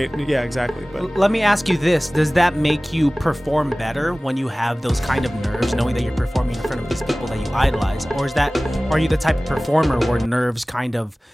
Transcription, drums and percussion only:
0.14 cross-stick soft
0.69 cross-stick medium
1.16 cross-stick soft
1.70 cross-stick medium
2.15 cross-stick medium
2.70 cross-stick medium
3.17 cross-stick soft
3.72 cross-stick medium
4.89 kick loud
4.89 closed hi-hat medium
4.89 crash loud
5.08 closed hi-hat medium
5.18 cross-stick medium
5.26 closed hi-hat medium
5.44 kick medium
5.44 closed hi-hat medium
5.55 cross-stick medium
5.63 snare loud
5.63 closed hi-hat medium
5.73 cross-stick medium
5.81 closed hi-hat medium
5.99 closed hi-hat medium
6.17 kick loud
6.17 closed hi-hat soft
6.36 kick loud
6.36 closed hi-hat medium
6.54 closed hi-hat medium
6.65 cross-stick medium
6.72 closed hi-hat medium
6.91 kick medium
6.91 snare medium
6.91 closed hi-hat medium
7.01 cross-stick medium
7.09 snare loud
7.09 closed hi-hat medium
7.27 closed hi-hat medium
7.45 closed hi-hat medium
7.64 kick loud
7.64 cross-stick medium
7.64 closed hi-hat soft
7.74 cross-stick medium
7.82 kick loud
7.82 closed hi-hat medium
8.00 closed hi-hat medium
8.11 cross-stick medium
8.19 closed hi-hat medium
8.37 kick medium
8.37 closed hi-hat medium
8.47 cross-stick medium
8.55 snare loud
8.55 closed hi-hat medium
8.65 cross-stick medium
8.74 closed hi-hat medium
8.92 closed hi-hat medium
9.10 kick loud
9.10 closed hi-hat soft
9.29 kick loud
9.29 closed hi-hat medium
9.47 closed hi-hat medium
9.57 cross-stick medium
9.65 closed hi-hat medium
9.83 kick medium
9.83 snare medium
9.83 closed hi-hat medium
9.93 cross-stick medium
10.01 snare loud
10.01 closed hi-hat medium
10.20 closed hi-hat medium

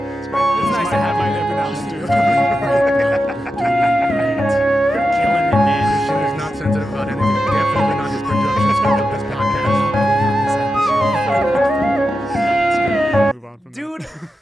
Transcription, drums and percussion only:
0.34 tabla na medium
0.63 tabla ke medium
0.92 tabla na medium
0.92 tabla ge medium
1.21 tabla ge medium
1.51 tabla na medium
1.80 tabla ke medium
1.94 tabla te medium
2.09 tabla tin medium
2.09 tabla ge medium
2.38 tabla na medium
2.67 tabla na medium
2.96 tabla te medium
3.24 tabla te medium
3.39 tabla te medium
3.54 tabla ke medium
3.67 tabla te medium
3.82 tabla te medium
3.96 tabla te medium
4.10 tabla ke medium
4.24 tabla te medium
4.39 tabla na medium
4.39 tabla ge medium
4.67 tabla te medium
4.95 tabla te medium
5.10 tabla te medium
5.24 tabla ke medium
5.38 tabla te medium
5.53 tabla na loud
5.53 tabla ge medium
5.81 tabla ge medium
6.09 tabla na medium
6.36 tabla ke medium
6.51 tabla te medium
6.65 tabla tin medium
6.65 tabla ge medium
6.93 tabla na medium
7.07 tabla ke medium
7.20 tabla tin medium
7.20 tabla ge medium
7.48 tabla tin medium
7.48 tabla ge medium
7.76 tabla na medium
7.76 tabla ge medium
8.31 tabla tin medium
8.31 tabla ge medium
8.57 tabla tin medium
8.57 tabla ge medium
8.85 tabla na loud
8.85 tabla ge medium
9.39 tabla tin medium
9.39 tabla ge medium
9.67 tabla tin medium
9.67 tabla ge medium
9.94 tabla na loud
9.94 tabla ge loud
10.20 tabla ge medium
10.47 tabla na medium
10.74 tabla ke medium
10.88 tabla te medium
11.01 tabla tin medium
11.01 tabla ge medium
11.28 tabla na medium
11.41 tabla ke medium
11.55 tabla na medium
11.82 tabla ke medium
11.95 tabla te medium
12.09 tabla te medium
12.22 tabla te medium
12.35 tabla ke medium
12.48 tabla te medium
12.61 tabla te medium
12.74 tabla te medium
12.88 tabla ke medium
13.00 tabla te medium
13.14 tabla na medium
13.14 tabla ge medium

